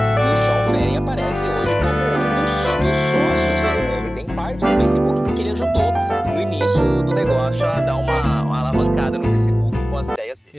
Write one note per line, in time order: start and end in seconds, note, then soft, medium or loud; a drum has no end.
0.00 0.76 A1 medium
0.00 0.17 D3 soft
0.00 0.17 F#3 medium
0.00 0.16 C4 medium
0.00 0.18 C4 medium
0.00 0.18 E4 medium
0.00 0.15 F#4 medium
0.00 0.16 A4 medium
0.00 0.16 E5 medium
0.16 0.78 C4 medium
0.16 0.77 F#4 medium
0.16 0.77 A4 medium
0.16 0.77 D5 loud
0.31 0.67 D3 medium
0.31 0.67 F#3 medium
0.31 0.67 C4 medium
0.31 0.67 E4 medium
0.65 1.27 G3 medium
0.65 1.27 A3 medium
0.65 1.28 B3 medium
0.65 1.28 D4 medium
0.65 1.28 F4 medium
0.80 1.60 G1 medium
0.80 1.16 G3 medium
0.80 1.16 B3 medium
0.80 1.17 F4 medium
0.80 1.17 A4 medium
1.17 1.30 A3 medium
1.17 1.30 B3 medium
1.17 1.30 D4 medium
1.17 1.30 F4 medium
1.30 1.65 F3 medium
1.30 1.66 G3 medium
1.30 1.66 B3 medium
1.30 1.65 B3 medium
1.30 1.65 D4 medium
1.30 1.66 F4 medium
1.30 1.65 G4 medium
1.30 1.67 A4 medium
1.64 1.79 G#1 medium
1.64 1.80 A3 medium
1.64 1.79 D4 medium
1.64 1.79 F4 medium
1.64 1.80 B4 medium
1.79 2.75 D2 loud
1.79 2.14 F3 medium
1.79 2.15 G3 medium
1.79 2.16 B3 soft
1.79 2.14 B3 medium
1.79 2.14 D4 medium
1.79 2.16 F4 medium
1.79 2.14 A4 medium
1.79 2.16 A4 medium
2.14 2.64 F3 medium
2.14 2.76 G3 medium
2.14 2.76 A3 medium
2.14 2.64 B3 medium
2.14 2.77 B3 medium
2.14 2.63 D4 medium
2.14 2.77 D4 medium
2.14 2.77 F4 medium
2.14 2.64 G4 loud
2.30 2.65 G3 medium
2.30 2.66 B3 medium
2.30 2.66 F4 medium
2.30 2.66 A4 medium
2.64 2.78 A3 medium
2.64 2.78 D4 medium
2.64 2.78 F4 medium
2.64 2.74 F#4 medium
2.64 2.78 B4 medium
2.64 2.75 C5 medium
2.64 2.75 D5 medium
2.64 2.75 E5 medium
2.79 3.25 D2 medium
2.79 3.15 D3 medium
2.79 3.15 F#3 medium
2.79 4.28 A3 medium
2.79 3.15 C4 medium
2.79 3.16 E4 medium
2.79 4.29 E4 loud
2.79 4.29 F#4 medium
2.79 4.28 C5 loud
3.13 3.75 F#3 medium
3.13 3.75 A3 soft
3.13 3.75 C4 medium
3.13 3.76 D4 medium
3.13 3.76 E4 medium
3.29 3.75 D#2 medium
3.29 3.65 D3 medium
3.29 3.65 F#3 medium
3.29 3.65 C4 medium
3.29 3.65 E4 medium
3.63 3.74 F#4 medium
3.63 3.74 C5 medium
3.63 3.74 D5 medium
3.63 3.74 E5 medium
3.78 4.24 A1 medium
3.78 4.14 D3 medium
3.78 4.14 F#3 medium
3.78 4.15 C4 medium
3.78 4.15 E4 medium
4.27 4.74 A1 medium
4.27 4.64 D3 medium
4.27 4.64 F#3 medium
4.27 4.64 C4 medium
4.27 4.64 E4 medium
4.62 5.24 G3 medium
4.62 4.78 A3 medium
4.62 4.79 B3 medium
4.62 5.24 D4 medium
4.62 4.72 G4 medium
4.62 5.24 G4 medium
4.62 4.72 A4 medium
4.62 4.72 B4 medium
4.62 4.73 F5 medium
4.77 5.25 D2 medium
4.77 5.13 G3 medium
4.77 6.73 A3 soft
4.77 5.14 B3 medium
4.77 6.73 B3 medium
4.77 6.72 F4 soft
4.77 5.14 F4 medium
4.77 5.14 A4 medium
5.26 5.74 E2 medium
5.26 5.63 G3 medium
5.26 5.63 B3 medium
5.26 5.63 F4 medium
5.26 5.63 A4 medium
5.62 5.76 E5 medium
5.76 6.24 F2 medium
5.76 6.12 G3 medium
5.76 6.13 B3 soft
5.76 6.13 F4 medium
5.76 6.13 A4 medium
5.76 5.94 F5 medium
5.95 6.10 G5 medium
6.08 6.20 G3 medium
6.08 6.20 B3 medium
6.08 6.20 F4 medium
6.08 6.20 A4 medium
6.08 6.27 F5 medium
6.25 6.73 G2 medium
6.25 6.61 G3 medium
6.25 6.62 B3 medium
6.25 6.62 F4 medium
6.25 6.62 A4 medium
6.25 6.60 E5 medium
6.61 6.76 B4 medium
6.75 7.23 C2 medium
6.75 7.11 C3 medium
6.75 8.69 E3 soft
6.75 8.70 A#3 soft
6.75 7.12 A#3 soft
6.75 8.70 D4 medium
6.75 7.12 D4 medium
6.75 7.12 E4 medium
6.75 7.10 A#4 medium
7.11 7.26 B4 medium
7.24 7.72 A#1 medium
7.24 7.61 C3 medium
7.24 7.61 A#3 medium
7.24 7.61 D4 medium
7.24 7.61 E4 medium
7.28 7.60 C5 medium
7.60 7.75 D5 medium
7.74 8.22 C2 medium
7.74 8.10 C3 medium
7.74 8.11 A#3 medium
7.74 8.11 D4 medium
7.74 8.11 E4 medium
7.74 8.71 E5 medium
8.07 8.19 E3 loud
8.07 8.19 C4 loud
8.07 8.18 D4 loud
8.07 8.19 A#4 loud
8.24 8.72 D2 loud
8.24 8.60 C3 medium
8.24 8.60 A#3 medium
8.24 8.60 D4 medium
8.24 8.60 E4 medium
8.73 9.05 G1 medium
8.73 10.16 F3 medium
8.73 9.09 G3 medium
8.73 10.16 A3 soft
8.73 9.09 B3 medium
8.73 10.16 B3 medium
8.73 9.10 F4 medium
8.73 9.10 A4 medium
9.08 muted upright bass stroke soft
9.23 9.71 A1 loud
9.23 9.59 G3 medium
9.23 9.59 B3 medium
9.23 9.59 F4 medium
9.23 9.59 A4 medium
9.72 10.04 B1 medium
9.72 10.08 G3 medium
9.72 10.09 B3 medium
9.72 10.09 F4 medium
9.72 10.09 A4 medium
10.07 10.16 G3 medium
10.07 10.16 B3 medium
10.07 10.16 F4 medium
10.07 10.16 A4 loud
10.07 muted upright bass stroke soft